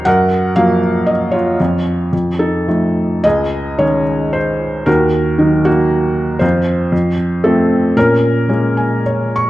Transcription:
0, 0, Header, 1, 2, 480
1, 0, Start_track
1, 0, Key_signature, -5, "minor"
1, 0, Tempo, 516351
1, 56, Time_signature, 3, 2, 24, 8
1, 1977, Tempo, 554017
1, 3897, Tempo, 518583
1, 7737, Tempo, 575264
1, 8574, End_track
2, 0, Start_track
2, 0, Title_t, "Felt piano"
2, 0, Program_c, 0, 0
2, 0, Control_c, 0, 64, 127
2, 47, Note_on_c, 0, 78, 89
2, 56, Note_on_c, 0, 42, 53
2, 63, Note_on_c, 0, 70, 61
2, 69, Control_c, 0, 64, 0
2, 246, Control_c, 0, 64, 127
2, 488, Note_off_c, 0, 78, 0
2, 519, Note_on_c, 0, 77, 80
2, 521, Note_on_c, 0, 53, 36
2, 526, Note_on_c, 0, 54, 36
2, 527, Note_on_c, 0, 58, 42
2, 729, Note_off_c, 0, 70, 0
2, 990, Note_on_c, 0, 75, 58
2, 1012, Note_off_c, 0, 77, 0
2, 1222, Note_on_c, 0, 73, 59
2, 1242, Note_on_c, 0, 65, 45
2, 1243, Note_off_c, 0, 75, 0
2, 1447, Note_off_c, 0, 42, 0
2, 1453, Note_off_c, 0, 53, 0
2, 1456, Note_off_c, 0, 54, 0
2, 1456, Note_off_c, 0, 58, 0
2, 1489, Note_on_c, 0, 41, 47
2, 1495, Control_c, 0, 64, 0
2, 1637, Control_c, 0, 64, 127
2, 1685, Note_off_c, 0, 73, 0
2, 1940, Note_off_c, 0, 65, 0
2, 1963, Note_off_c, 0, 41, 0
2, 1977, Note_on_c, 0, 41, 35
2, 1987, Control_c, 0, 64, 0
2, 2122, Control_c, 0, 64, 127
2, 2206, Note_on_c, 0, 69, 54
2, 2211, Note_on_c, 0, 63, 36
2, 2448, Note_off_c, 0, 63, 0
2, 2458, Note_on_c, 0, 53, 26
2, 2458, Note_on_c, 0, 57, 25
2, 2461, Note_on_c, 0, 63, 28
2, 2918, Note_off_c, 0, 41, 0
2, 2933, Note_off_c, 0, 53, 0
2, 2933, Note_off_c, 0, 57, 0
2, 2935, Note_off_c, 0, 63, 0
2, 2939, Note_on_c, 0, 68, 44
2, 2939, Note_on_c, 0, 75, 75
2, 2946, Note_on_c, 0, 37, 42
2, 2958, Control_c, 0, 64, 0
2, 2966, Note_off_c, 0, 69, 0
2, 3096, Control_c, 0, 64, 127
2, 3414, Note_on_c, 0, 51, 28
2, 3414, Note_on_c, 0, 73, 65
2, 3419, Note_on_c, 0, 56, 26
2, 3422, Note_on_c, 0, 61, 32
2, 3438, Note_off_c, 0, 75, 0
2, 3626, Note_off_c, 0, 68, 0
2, 3885, Note_on_c, 0, 72, 59
2, 3906, Note_off_c, 0, 73, 0
2, 4347, Note_off_c, 0, 37, 0
2, 4347, Note_off_c, 0, 51, 0
2, 4350, Note_off_c, 0, 56, 0
2, 4352, Note_off_c, 0, 61, 0
2, 4376, Note_on_c, 0, 70, 71
2, 4380, Note_on_c, 0, 39, 50
2, 4390, Note_on_c, 0, 66, 49
2, 4392, Note_off_c, 0, 72, 0
2, 4396, Control_c, 0, 64, 0
2, 4568, Control_c, 0, 64, 127
2, 4859, Note_on_c, 0, 51, 34
2, 4863, Note_on_c, 0, 54, 28
2, 4865, Note_on_c, 0, 63, 36
2, 5065, Note_off_c, 0, 66, 0
2, 5107, Note_on_c, 0, 66, 71
2, 5117, Note_off_c, 0, 70, 0
2, 5118, Note_on_c, 0, 58, 37
2, 5770, Note_off_c, 0, 39, 0
2, 5779, Note_off_c, 0, 51, 0
2, 5781, Note_off_c, 0, 54, 0
2, 5781, Note_off_c, 0, 58, 0
2, 5782, Note_off_c, 0, 63, 0
2, 5795, Note_on_c, 0, 72, 58
2, 5813, Note_on_c, 0, 41, 49
2, 5815, Note_on_c, 0, 65, 47
2, 5819, Control_c, 0, 64, 0
2, 5834, Note_off_c, 0, 66, 0
2, 5986, Control_c, 0, 64, 127
2, 6271, Note_off_c, 0, 41, 0
2, 6285, Note_on_c, 0, 41, 49
2, 6299, Control_c, 0, 64, 0
2, 6437, Control_c, 0, 64, 127
2, 6483, Note_off_c, 0, 72, 0
2, 6493, Note_off_c, 0, 65, 0
2, 6762, Note_on_c, 0, 69, 62
2, 6768, Note_on_c, 0, 53, 31
2, 6771, Note_on_c, 0, 57, 31
2, 6771, Note_on_c, 0, 60, 37
2, 7218, Note_off_c, 0, 41, 0
2, 7234, Note_off_c, 0, 53, 0
2, 7236, Note_off_c, 0, 57, 0
2, 7236, Note_off_c, 0, 60, 0
2, 7250, Note_on_c, 0, 46, 43
2, 7253, Note_on_c, 0, 70, 80
2, 7259, Control_c, 0, 64, 0
2, 7260, Note_off_c, 0, 69, 0
2, 7269, Note_on_c, 0, 61, 50
2, 7404, Control_c, 0, 64, 127
2, 7727, Note_off_c, 0, 61, 0
2, 7735, Note_on_c, 0, 58, 30
2, 7736, Note_on_c, 0, 56, 33
2, 7740, Note_on_c, 0, 61, 36
2, 7970, Note_on_c, 0, 80, 47
2, 8180, Note_off_c, 0, 70, 0
2, 8196, Note_off_c, 0, 80, 0
2, 8212, Note_on_c, 0, 73, 43
2, 8459, Note_on_c, 0, 85, 63
2, 8574, Note_off_c, 0, 46, 0
2, 8574, Note_off_c, 0, 56, 0
2, 8574, Note_off_c, 0, 58, 0
2, 8574, Note_off_c, 0, 61, 0
2, 8574, Note_off_c, 0, 73, 0
2, 8574, Note_off_c, 0, 85, 0
2, 8574, End_track
0, 0, End_of_file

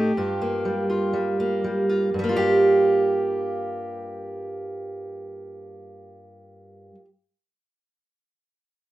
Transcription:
0, 0, Header, 1, 2, 480
1, 0, Start_track
1, 0, Key_signature, -2, "minor"
1, 0, Tempo, 961538
1, 564, Tempo, 1016949
1, 1043, Time_signature, 4, 2, 24, 8
1, 4239, End_track
2, 0, Start_track
2, 0, Title_t, "Steel-string acoustic guitar"
2, 0, Program_c, 0, 25
2, 0, Note_on_c, 0, 45, 62
2, 0, Note_on_c, 0, 57, 61
2, 0, Note_on_c, 0, 60, 41
2, 0, Note_on_c, 0, 63, 41
2, 0, Note_on_c, 0, 67, 72
2, 52, Note_off_c, 0, 57, 0
2, 54, Note_off_c, 0, 60, 0
2, 55, Note_off_c, 0, 63, 0
2, 56, Note_off_c, 0, 45, 0
2, 86, Note_on_c, 0, 43, 65
2, 90, Note_on_c, 0, 65, 43
2, 208, Note_on_c, 0, 58, 41
2, 325, Note_on_c, 0, 55, 51
2, 441, Note_off_c, 0, 65, 0
2, 447, Note_on_c, 0, 65, 41
2, 561, Note_off_c, 0, 55, 0
2, 566, Note_on_c, 0, 55, 52
2, 685, Note_off_c, 0, 58, 0
2, 691, Note_on_c, 0, 58, 42
2, 801, Note_off_c, 0, 55, 0
2, 806, Note_on_c, 0, 55, 49
2, 919, Note_off_c, 0, 65, 0
2, 925, Note_on_c, 0, 65, 39
2, 1016, Note_off_c, 0, 55, 0
2, 1016, Note_off_c, 0, 65, 0
2, 1036, Note_off_c, 0, 43, 0
2, 1042, Note_on_c, 0, 43, 59
2, 1049, Note_off_c, 0, 67, 0
2, 1064, Note_on_c, 0, 55, 55
2, 1081, Note_off_c, 0, 58, 0
2, 1087, Note_on_c, 0, 58, 57
2, 1112, Note_on_c, 0, 65, 53
2, 1147, Note_on_c, 0, 67, 76
2, 3287, Note_off_c, 0, 43, 0
2, 3309, Note_off_c, 0, 55, 0
2, 3332, Note_off_c, 0, 58, 0
2, 3357, Note_off_c, 0, 65, 0
2, 3373, Note_off_c, 0, 67, 0
2, 4239, End_track
0, 0, End_of_file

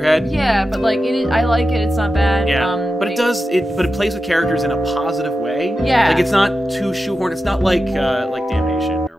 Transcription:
0, 0, Header, 1, 4, 480
1, 0, Start_track
1, 0, Tempo, 909091
1, 1136, Time_signature, 4, 2, 24, 8
1, 4792, End_track
2, 0, Start_track
2, 0, Title_t, "Vibraphone"
2, 0, Program_c, 0, 11
2, 0, Control_c, 0, 64, 127
2, 0, Note_on_c, 0, 60, 83
2, 0, Note_on_c, 0, 67, 68
2, 0, Note_on_c, 0, 71, 73
2, 0, Note_on_c, 0, 76, 82
2, 90, Note_off_c, 0, 60, 0
2, 93, Note_off_c, 0, 67, 0
2, 94, Note_off_c, 0, 71, 0
2, 97, Note_off_c, 0, 76, 0
2, 401, Note_on_c, 0, 60, 81
2, 406, Note_on_c, 0, 67, 77
2, 409, Note_on_c, 0, 71, 74
2, 416, Note_on_c, 0, 74, 88
2, 648, Note_off_c, 0, 60, 0
2, 651, Note_off_c, 0, 67, 0
2, 652, Note_off_c, 0, 71, 0
2, 652, Note_on_c, 0, 63, 70
2, 656, Note_off_c, 0, 74, 0
2, 657, Note_on_c, 0, 70, 74
2, 661, Note_on_c, 0, 73, 70
2, 663, Control_c, 0, 64, 0
2, 666, Note_on_c, 0, 78, 76
2, 759, Control_c, 0, 64, 127
2, 1095, Note_off_c, 0, 63, 0
2, 1097, Note_off_c, 0, 70, 0
2, 1099, Note_off_c, 0, 73, 0
2, 1102, Note_off_c, 0, 78, 0
2, 1132, Note_on_c, 0, 62, 76
2, 1136, Note_on_c, 0, 69, 67
2, 1141, Note_on_c, 0, 72, 72
2, 1143, Control_c, 0, 64, 0
2, 1146, Note_on_c, 0, 77, 88
2, 1244, Control_c, 0, 64, 127
2, 2016, Note_off_c, 0, 62, 0
2, 2017, Note_off_c, 0, 69, 0
2, 2020, Note_off_c, 0, 72, 0
2, 2022, Note_off_c, 0, 77, 0
2, 2322, Note_on_c, 0, 62, 79
2, 2327, Note_on_c, 0, 69, 70
2, 2332, Note_on_c, 0, 72, 72
2, 2336, Note_on_c, 0, 77, 89
2, 2990, Note_off_c, 0, 62, 0
2, 2992, Note_off_c, 0, 69, 0
2, 2995, Note_off_c, 0, 72, 0
2, 2997, Note_off_c, 0, 77, 0
2, 3041, Note_on_c, 0, 60, 78
2, 3045, Note_on_c, 0, 67, 66
2, 3050, Note_on_c, 0, 71, 71
2, 3054, Note_on_c, 0, 76, 90
2, 3063, Control_c, 0, 64, 0
2, 3154, Control_c, 0, 64, 127
2, 3930, Note_off_c, 0, 60, 0
2, 3932, Note_off_c, 0, 67, 0
2, 3934, Note_off_c, 0, 71, 0
2, 3937, Note_off_c, 0, 76, 0
2, 4015, Note_on_c, 0, 76, 61
2, 4020, Note_on_c, 0, 67, 50
2, 4163, Note_off_c, 0, 76, 0
2, 4165, Note_off_c, 0, 67, 0
2, 4182, Note_on_c, 0, 79, 65
2, 4186, Note_on_c, 0, 71, 61
2, 4405, Note_off_c, 0, 79, 0
2, 4407, Note_off_c, 0, 71, 0
2, 4420, Note_on_c, 0, 83, 57
2, 4503, Control_c, 0, 64, 0
2, 4504, Note_on_c, 0, 63, 76
2, 4509, Note_on_c, 0, 70, 69
2, 4514, Note_on_c, 0, 73, 73
2, 4518, Note_on_c, 0, 78, 83
2, 4605, Control_c, 0, 64, 127
2, 4644, Note_off_c, 0, 83, 0
2, 4792, Note_off_c, 0, 63, 0
2, 4792, Note_off_c, 0, 70, 0
2, 4792, Note_off_c, 0, 73, 0
2, 4792, Note_off_c, 0, 78, 0
2, 4792, End_track
3, 0, Start_track
3, 0, Title_t, "Upright bass"
3, 0, Program_c, 1, 32
3, 0, Note_on_c, 1, 36, 95
3, 71, Note_off_c, 1, 36, 0
3, 92, Note_on_c, 1, 35, 82
3, 168, Note_off_c, 1, 35, 0
3, 177, Note_on_c, 1, 31, 94
3, 395, Note_off_c, 1, 31, 0
3, 658, Note_on_c, 1, 39, 93
3, 1115, Note_off_c, 1, 39, 0
3, 1136, Note_on_c, 1, 38, 99
3, 1355, Note_off_c, 1, 38, 0
3, 2014, Note_on_c, 1, 36, 83
3, 2089, Note_off_c, 1, 36, 0
3, 2337, Note_on_c, 1, 35, 84
3, 2555, Note_off_c, 1, 35, 0
3, 3058, Note_on_c, 1, 36, 92
3, 3911, Note_off_c, 1, 36, 0
3, 3932, Note_on_c, 1, 35, 81
3, 4008, Note_off_c, 1, 35, 0
3, 4016, Note_on_c, 1, 31, 100
3, 4235, Note_off_c, 1, 31, 0
3, 4497, Note_on_c, 1, 39, 97
3, 4792, Note_off_c, 1, 39, 0
3, 4792, End_track
4, 0, Start_track
4, 0, Title_t, "Muted upright bass strokes"
4, 2255, Note_on_c, 9, 29, 43
4, 2308, Note_off_c, 9, 29, 0
4, 4792, End_track
0, 0, End_of_file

